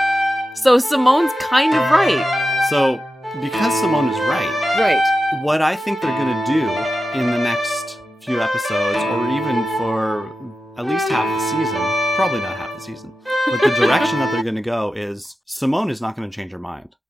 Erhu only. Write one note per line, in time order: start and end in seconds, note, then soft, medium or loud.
0.00 0.36 G5 medium
0.83 0.96 A4 medium
0.97 1.12 A4 medium
1.12 1.21 A4 medium
1.20 1.30 C5 medium
1.28 1.38 A4 medium
1.37 1.46 C5 medium
1.44 1.75 A4 medium
1.74 1.90 C5 medium
1.88 2.19 D5 medium
2.18 2.34 F5 loud
2.33 2.78 G5 loud
3.23 3.38 A4 medium
3.39 3.53 A4 medium
3.55 4.12 A4 medium
4.17 4.32 C5 medium
4.31 4.64 D5 medium
4.63 4.80 F5 loud
4.78 5.25 G5 loud
5.72 5.87 A4 medium
5.88 6.03 A4 medium
6.04 6.68 A4 medium
6.67 6.78 D5 medium
6.77 6.86 F5 medium
6.85 6.95 D5 medium
6.93 7.03 F5 medium
7.02 7.14 D5 medium
7.12 7.22 F5 medium
7.21 7.29 D5 medium
7.27 7.38 F5 medium
7.36 7.69 D5 medium
8.27 8.36 D5 medium
8.34 8.66 C5 medium
8.65 8.97 D5 medium
8.95 10.19 A4 medium
10.85 11.18 G4 medium
11.16 11.77 A4 medium
11.75 12.65 D5 medium
13.27 13.61 C5 medium
13.59 13.92 D5 medium
13.90 14.42 A4 loud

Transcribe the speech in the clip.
so Simone's kind of right. So because Simone is right, Right. what I think they're gonna do in the next few episodes, or even for at least half the season, probably not half the season, but the direction that they're gonna go is Simone is not gonna change her mind.